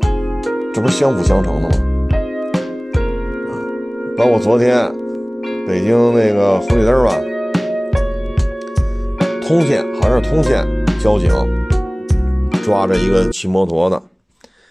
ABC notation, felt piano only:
X:1
M:4/4
L:1/8
Q:"Swing 16ths" 1/4=72
K:Gblyd
V:1 name="Felt piano"
A B2 c2 e c B- | B4- B z3 | d e2 d3 d2 | e c2 B G2 z2 |]